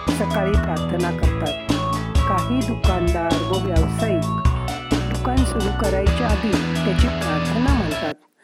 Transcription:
Already playing: clean electric guitar E3 G#4
0.07 picked electric bass E2, clean electric guitar B3 B4, snare, closed hi-hat
0.30 clean electric guitar E5, closed hi-hat
0.34 clean electric guitar D4
0.54 picked electric bass E2, clean electric guitar F#4, kick, closed hi-hat
0.66 clean electric guitar G#4
0.77 clean electric guitar B2 D5, closed hi-hat
0.99 clean electric guitar B4, snare, closed hi-hat
1.23 picked electric bass A1, clean electric guitar A2 E3 C#4 E4, kick, closed hi-hat
1.28 clean electric guitar G#4
1.46 clean electric guitar C#4 E5, closed hi-hat
1.60 clean electric guitar E4
1.69 picked electric bass A1, clean electric guitar E3 C#5, snare, closed hi-hat
1.92 clean electric guitar C#4 A4, snare, closed hi-hat
2.15 picked electric bass A1, clean electric guitar E4 C#5, kick, snare, closed hi-hat
2.38 clean electric guitar A2 E5, closed hi-hat
2.61 clean electric guitar G#4, closed hi-hat
2.84 picked electric bass A1, clean electric guitar A2 F#3 A3 E4 E5, kick, closed hi-hat
2.88 clean electric guitar A4
3.07 clean electric guitar E4, kick, closed hi-hat
3.30 picked electric bass A1, clean electric guitar F#3 C#5, snare, closed hi-hat
3.53 clean electric guitar A3 F#5, closed hi-hat
3.76 picked electric bass A1, clean electric guitar E4, kick, closed hi-hat
3.99 clean electric guitar A2 E5, closed hi-hat
4.22 clean electric guitar C#5, closed hi-hat
4.45 picked electric bass B1, clean electric guitar B2 F#4, kick, closed hi-hat
4.56 clean electric guitar A4
4.68 clean electric guitar D4 F#5, snare, closed hi-hat
4.91 picked electric bass B1, clean electric guitar F#3 D5, snare, closed hi-hat
5.14 clean electric guitar A3 B4, closed hi-hat
5.37 picked electric bass B1, clean electric guitar D4 D5, kick, closed hi-hat
5.60 clean electric guitar F#2 F#5, snare, closed hi-hat
5.84 clean electric guitar A4, snare, closed hi-hat
6.06 picked electric bass E2, overdriven electric guitar E3 B3 D4 G#4, clean electric guitar E3 B3 D4 G#4 D5, kick, closed hi-hat
6.29 overdriven electric guitar B3 D4 G#4, clean electric guitar F#4, kick, closed hi-hat
6.42 clean electric guitar G#4
6.51 picked electric bass E2, overdriven electric guitar E3 B3 D4 G#4, clean electric guitar B3 B4, snare, closed hi-hat
6.74 overdriven electric guitar B3 D4 G#4, clean electric guitar D4 E5, closed hi-hat
6.98 picked electric bass E2, clean electric guitar F#4, kick, snare, closed hi-hat
7.10 clean electric guitar G#4
7.21 clean electric guitar B2 D5, overdriven electric guitar B3 D4 G#4, closed hi-hat
7.43 overdriven electric guitar E3 B3 D4, clean electric guitar B4, closed hi-hat
7.47 overdriven electric guitar G#4
7.67 picked electric bass A1, clean electric guitar A2, overdriven electric guitar A3 C#4 E4 A4, kick, closed hi-hat
7.91 overdriven electric guitar C#4 E4 A4, clean electric guitar E4 E5, closed hi-hat

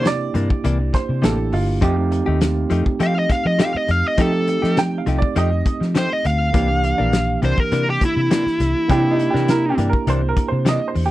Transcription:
Already playing: fingered electric bass C3, tine electric piano A#3 D4 E4 G4
0.03 upright piano C#5, snare, closed hi-hat
0.07 upright piano D5
0.34 fingered electric bass G2, clean electric guitar C3 E3 A#3 D4, closed hi-hat
0.50 muted clean electric guitar stroke, kick
0.64 fingered electric bass C2, clean electric guitar C3 E3 A#3 D4, closed hi-hat
0.79 muted clean electric guitar stroke
0.93 upright piano C5, muted clean electric guitar stroke, kick, snare, closed hi-hat
1.09 fingered electric bass C3
1.22 fingered electric bass A1, clean electric guitar C3 E3 A#3 D4, tine electric piano A#3 D4 E4 G4, upright piano A4, snare, closed hi-hat
1.38 muted clean electric guitar stroke
1.53 fingered electric bass G1, upright piano F4, muted clean electric guitar stroke, open hi-hat
1.81 fingered electric bass F2, clean electric guitar F3 A3 D#4 G4, tine electric piano A3 C4 D#4 G4, kick, closed hi-hat
1.97 muted clean electric guitar stroke
2.11 muted clean electric guitar stroke, closed hi-hat
2.26 fingered electric bass D#2, clean electric guitar A3 D#4 G4
2.41 snare, closed hi-hat
2.70 fingered electric bass F2, clean electric guitar F3 A3 D#4 G4, closed hi-hat
2.85 muted clean electric guitar stroke, muted fingered electric bass stroke, kick
3.00 clean electric guitar F3 A3 D#4 G4, fingered electric bass F3, lead electric guitar F5, closed hi-hat
3.15 muted clean electric guitar stroke
3.19 lead electric guitar D#5
3.29 lead electric guitar F5, muted clean electric guitar stroke, kick, snare, closed hi-hat
3.45 fingered electric bass F3, lead electric guitar D#5
3.59 clean electric guitar F3 A3 D#4 G4, lead electric guitar F5, snare, closed hi-hat
3.74 lead electric guitar D#5, muted clean electric guitar stroke, muted fingered electric bass stroke
3.88 fingered electric bass F2, lead electric guitar F5, muted clean electric guitar stroke, closed hi-hat
4.08 lead electric guitar D#5
4.17 clean electric guitar F3 A3 D#4 G4, fingered electric bass F3, tine electric piano A3 C4 D#4 G4, kick, closed hi-hat
4.22 lead electric guitar A4
4.34 muted clean electric guitar stroke
4.47 muted clean electric guitar stroke, closed hi-hat
4.62 fingered electric bass F3, clean electric guitar A3 D#4 G4, snare
4.77 upright piano G5, snare, closed hi-hat
4.98 upright piano F5
5.06 fingered electric bass C2, clean electric guitar F3 A3 D#4 G4, closed hi-hat
5.18 upright piano D5, muted clean electric guitar stroke, kick
5.36 fingered electric bass F2, clean electric guitar F3 A3 D#4 G4, upright piano D#5, closed hi-hat
5.51 muted clean electric guitar stroke
5.66 muted clean electric guitar stroke, kick, closed hi-hat
5.81 fingered electric bass F3, snare
5.95 clean electric guitar F3 A3 D#4 G4, lead electric guitar C5, snare, closed hi-hat
6.10 lead electric guitar D#5, muted clean electric guitar stroke
6.24 fingered electric bass D2, lead electric guitar F5, muted clean electric guitar stroke, closed hi-hat
6.52 fingered electric bass C2, clean electric guitar C3 E3 A#3 D4, tine electric piano E3 A#3 D4 G4, kick, closed hi-hat
6.70 muted clean electric guitar stroke
6.84 muted clean electric guitar stroke, closed hi-hat
6.98 fingered electric bass A#1, clean electric guitar E3 A#3 D4
7.13 snare, closed hi-hat
7.42 fingered electric bass C2, clean electric guitar C3 E3 A#3 D4, lead electric guitar C5, closed hi-hat
7.58 lead electric guitar A#4, muted clean electric guitar stroke, kick
7.72 clean electric guitar C3 E3 A#3 D4, fingered electric bass C3, closed hi-hat
7.87 lead electric guitar G4, muted clean electric guitar stroke
8.01 lead electric guitar E4, muted clean electric guitar stroke, kick, closed hi-hat
8.17 fingered electric bass C3
8.30 clean electric guitar C3 E3 A#3 D4, snare, closed hi-hat
8.46 muted clean electric guitar stroke, muted fingered electric bass stroke, snare
8.60 fingered electric bass C2, muted clean electric guitar stroke, snare, closed hi-hat
8.88 fingered electric bass C3, clean electric guitar C3 E3 A#3 D4, tine electric piano A#3 D4 E4 G4, upright piano G4, kick, closed hi-hat
9.05 muted clean electric guitar stroke
9.11 upright piano D#4
9.19 muted clean electric guitar stroke, closed hi-hat
9.30 clean electric guitar D4, upright piano G4
9.34 fingered electric bass C3, clean electric guitar E3 A#3, snare
9.48 upright piano A#4, muted clean electric guitar stroke, snare, closed hi-hat
9.70 upright piano G4
9.78 fingered electric bass G2, clean electric guitar C3 E3 A#3 D4, closed hi-hat
9.89 upright piano A#4, muted clean electric guitar stroke, kick
10.07 fingered electric bass C2, clean electric guitar C3 E3 A#3 D4, upright piano C5, closed hi-hat
10.23 muted clean electric guitar stroke
10.29 upright piano A#4
10.36 muted clean electric guitar stroke, kick, closed hi-hat
10.48 fingered electric bass C3, upright piano C5
10.65 clean electric guitar C3 E3 A#3 D4, upright piano D#5, snare, closed hi-hat
10.81 muted clean electric guitar stroke
10.88 upright piano C5
10.95 fingered electric bass E2, muted clean electric guitar stroke, open hi-hat
11.06 upright piano G4

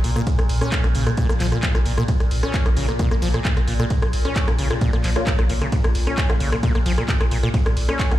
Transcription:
Already playing: synth drone A#2
0.04 sub bass A#1, acid bass A#2, open hi-hat, ride
0.16 acid bass A#2, cross-stick, closed hi-hat, ride
0.27 acid bass A#2, kick, closed hi-hat, ride
0.39 sub bass A#1, cross-stick, closed hi-hat, ride
0.49 sub bass A#1, open hi-hat, ride
0.61 acid bass C#4, cross-stick, closed hi-hat, ride
0.72 kick, clap, closed hi-hat, ride
0.84 sub bass A#1, acid bass A#2, cross-stick, closed hi-hat, ride
0.95 sub bass A#1, acid bass C#3, open hi-hat, ride
1.07 acid bass A#2, cross-stick, closed hi-hat, ride
1.17 acid bass A#2, kick, closed hi-hat, ride
1.29 sub bass A#1, acid bass A#3, cross-stick, closed hi-hat, ride
1.40 sub bass A#1, acid bass F3, clap, open hi-hat, ride
1.52 acid bass A#2, cross-stick, closed hi-hat, ride
1.63 acid bass A#2, kick, clap, closed hi-hat, ride
1.75 sub bass A#1, acid bass A#2, cross-stick, closed hi-hat, ride
1.86 sub bass A#1, acid bass A#2, open hi-hat, ride
1.98 acid bass A#2, cross-stick, ride
2.08 acid bass A#2, kick, closed hi-hat, ride
2.20 sub bass A#1, cross-stick, closed hi-hat, ride
2.31 sub bass A#1, open hi-hat, ride
2.43 acid bass C#4, cross-stick, closed hi-hat, ride
2.54 kick, clap, closed hi-hat, ride
2.66 sub bass A#1, acid bass A#2, cross-stick, closed hi-hat, ride
2.77 sub bass A#1, acid bass C#3, open hi-hat, ride
2.89 acid bass A#2, cross-stick, ride
2.99 acid bass A#2, kick, closed hi-hat, ride
3.11 sub bass A#1, acid bass A#3, cross-stick, closed hi-hat, ride
3.22 sub bass A#1, acid bass F3, open hi-hat, ride
3.34 acid bass A#2, cross-stick, closed hi-hat, ride
3.45 acid bass A#2, kick, clap, closed hi-hat, ride
3.57 sub bass A#1, acid bass A#2, cross-stick, closed hi-hat, ride
3.67 sub bass A#1, acid bass A#2, open hi-hat, ride
3.79 acid bass A#2, cross-stick, closed hi-hat, ride
3.90 acid bass A#2, kick, closed hi-hat, ride
4.02 sub bass A#1, cross-stick, closed hi-hat, ride
4.13 sub bass A#1, open hi-hat, ride
4.25 acid bass C#4, cross-stick, closed hi-hat, ride
4.36 kick, clap, closed hi-hat, ride
4.48 sub bass A#1, acid bass A#2, cross-stick, closed hi-hat, ride
4.59 sub bass A#1, acid bass C#3, open hi-hat, ride
4.71 acid bass A#2, cross-stick, closed hi-hat, ride
4.81 acid bass A#2, kick, closed hi-hat, ride
4.93 sub bass A#1, acid bass A#3, cross-stick, closed hi-hat, ride
5.04 sub bass A#1, acid bass F3, clap, open hi-hat, ride
5.16 synth stab A#3 C#4 F4, cross-stick, closed hi-hat, ride
5.27 acid bass A#1, kick, clap, closed hi-hat, ride
5.39 sub bass A#1, acid bass A#2, cross-stick, closed hi-hat, ride
5.49 sub bass A#1, acid bass A#2, open hi-hat, ride
5.61 acid bass C#3, cross-stick, closed hi-hat, ride
5.72 acid bass A#2, kick, closed hi-hat, ride
5.84 sub bass A#1, cross-stick, closed hi-hat, ride
5.95 sub bass A#1, open hi-hat, ride
6.07 acid bass C#4, cross-stick, closed hi-hat, ride
6.18 kick, clap, closed hi-hat, ride
6.30 sub bass A#1, acid bass A#2, cross-stick, closed hi-hat, ride
6.40 sub bass A#1, acid bass C#3, open hi-hat, ride
6.52 acid bass A#2, cross-stick, closed hi-hat, ride
6.63 acid bass A#2, kick, closed hi-hat, ride
6.75 sub bass A#1, acid bass A#3, cross-stick, closed hi-hat, ride
6.86 sub bass A#1, acid bass F3, open hi-hat, ride
6.98 acid bass A#2, cross-stick, closed hi-hat, ride
7.09 acid bass A#2, kick, clap, closed hi-hat, ride
7.21 sub bass A#1, acid bass A#2, cross-stick, closed hi-hat, ride
7.31 sub bass A#1, acid bass A#2, open hi-hat, ride
7.43 acid bass A#2, cross-stick, ride
7.54 acid bass A#2, kick, closed hi-hat, ride
7.66 sub bass A#1, cross-stick, closed hi-hat, ride
7.77 sub bass A#1, open hi-hat, ride
7.89 acid bass C#4, cross-stick, closed hi-hat, ride
7.99 kick, clap, closed hi-hat, ride
8.11 sub bass A#1, acid bass A#2, cross-stick, closed hi-hat, ride

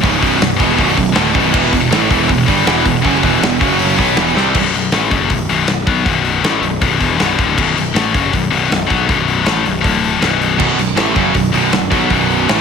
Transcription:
0.01 picked electric bass C#1, distorted electric guitar C#2 G#2 C#3, kick, open hi-hat
0.19 picked electric bass B0, distorted electric guitar B1 F#2 B2, kick
0.23 open hi-hat
0.38 picked electric bass B0, distorted electric guitar B1 F#2, snare, open hi-hat
0.56 picked electric bass E1, distorted electric guitar E2 B2 E3, kick, open hi-hat
0.75 picked electric bass B0, distorted electric guitar B1 F#2 B2, kick, open hi-hat
0.94 picked electric bass B0, distorted electric guitar B1 F#2, kick
0.98 open hi-hat
1.12 picked electric bass D1, distorted electric guitar D2 A2 D3, snare, open hi-hat
1.26 snare
1.33 picked electric bass B0, distorted electric guitar B1 F#2 B2, kick, open hi-hat
1.51 picked electric bass E1, distorted electric guitar E2 B2 E3, kick, crash
1.71 picked electric bass E1, distorted electric guitar E2 B2, kick, open hi-hat
1.91 picked electric bass A1, distorted electric guitar A2 E3 A3, snare, open hi-hat
2.10 picked electric bass E1, distorted electric guitar E2 B2 E3, kick, open hi-hat
2.27 picked electric bass E1, distorted electric guitar E2 B2, kick, open hi-hat
2.46 picked electric bass G1, distorted electric guitar G2 D3 G3, kick, open hi-hat
2.65 picked electric bass E1, distorted electric guitar E2 B2 E3, snare
2.84 picked electric bass E1, distorted electric guitar E2 B2, kick, open hi-hat
3.02 picked electric bass F#1, distorted electric guitar F#2 C#3 F#3, kick, open hi-hat
3.22 picked electric bass E1, distorted electric guitar E2 B2 E3, kick, open hi-hat
3.41 picked electric bass E1, distorted electric guitar E2 B2, snare, open hi-hat
3.59 picked electric bass F#1, distorted electric guitar F#2 C#3 F#3, kick, open hi-hat
3.79 open hi-hat
3.96 picked electric bass B1, distorted electric guitar B2 F#3 B3, kick, open hi-hat
4.16 picked electric bass E1, distorted electric guitar E2 B2 E3, snare, open hi-hat
4.35 picked electric bass C2, distorted electric guitar C3 G3 C4, snare
4.54 picked electric bass B0, distorted electric guitar B1 F#2 B2, kick, crash
4.73 picked electric bass B0, distorted electric guitar B1 F#2, open hi-hat
4.92 picked electric bass A1, distorted electric guitar A2 E3 A3, snare, open hi-hat
5.10 picked electric bass F#1, distorted electric guitar F#2 C#3 F#3, kick, open hi-hat
5.30 picked electric bass B0, distorted electric guitar B1 F#2, kick, open hi-hat
5.49 picked electric bass B0, distorted electric guitar B1 F#2 B2, open hi-hat
5.67 picked electric bass B0, distorted electric guitar B1 F#2, snare, open hi-hat
5.87 picked electric bass B1, distorted electric guitar B2 F#3 B3, kick, open hi-hat
6.05 picked electric bass B0, distorted electric guitar B1 F#2 B2, kick, open hi-hat
6.25 open hi-hat
6.43 picked electric bass A1, distorted electric guitar A2 E3 A3, snare, open hi-hat
6.62 picked electric bass B0, distorted electric guitar B1 F#2, open hi-hat
6.81 picked electric bass B0, distorted electric guitar B1 F#2 B2, kick, open hi-hat
7.00 picked electric bass E1, distorted electric guitar E2 B2 E3, kick, open hi-hat
7.17 picked electric bass B0, distorted electric guitar B1 F#2 B2, snare, open hi-hat
7.37 picked electric bass D1, distorted electric guitar D2 A2 D3, kick, open hi-hat
7.57 picked electric bass B0, distorted electric guitar B1 F#2 B2, kick, crash
7.76 picked electric bass B0, distorted electric guitar B1 F#2, open hi-hat
7.94 picked electric bass A1, distorted electric guitar A2 E3 A3, snare, open hi-hat
8.13 picked electric bass F#1, distorted electric guitar F#2 C#3 F#3, kick, open hi-hat
8.32 picked electric bass B0, distorted electric guitar B1 F#2, kick, open hi-hat
8.50 picked electric bass B0, distorted electric guitar B1 F#2 B2, open hi-hat
8.69 picked electric bass B0, distorted electric guitar B1 F#2, snare, open hi-hat
8.87 picked electric bass B1, distorted electric guitar B2 F#3 B3, kick
8.91 open hi-hat
9.07 picked electric bass B0, distorted electric guitar B1 F#2 B2, kick, open hi-hat
9.28 open hi-hat
9.43 picked electric bass A1, distorted electric guitar A2 E3 A3, snare, open hi-hat
9.64 picked electric bass B0, distorted electric guitar B1 F#2, open hi-hat
9.81 picked electric bass D1, distorted electric guitar D2 A2 D3, kick, open hi-hat
10.04 open hi-hat
10.20 picked electric bass B0, distorted electric guitar B1 F#2 B2, snare, open hi-hat
10.42 open hi-hat
10.58 picked electric bass B0, distorted electric guitar B1 F#2 B2, kick, crash
10.77 picked electric bass B0, distorted electric guitar B1 F#2, open hi-hat
10.96 picked electric bass A1, distorted electric guitar A2 E3 A3, snare, open hi-hat
11.14 picked electric bass F#1, distorted electric guitar F#2 C#3 F#3, kick, open hi-hat
11.34 picked electric bass B0, distorted electric guitar B1 F#2, kick, open hi-hat
11.52 picked electric bass B0, distorted electric guitar B1 F#2 B2, open hi-hat
11.72 picked electric bass B0, distorted electric guitar B1 F#2, snare, open hi-hat
11.90 picked electric bass B1, distorted electric guitar B2 F#3 B3, kick, open hi-hat
12.10 picked electric bass B0, distorted electric guitar B1 F#2 B2, kick, open hi-hat
12.30 open hi-hat
12.48 picked electric bass A1, distorted electric guitar A2 E3 A3, snare, open hi-hat

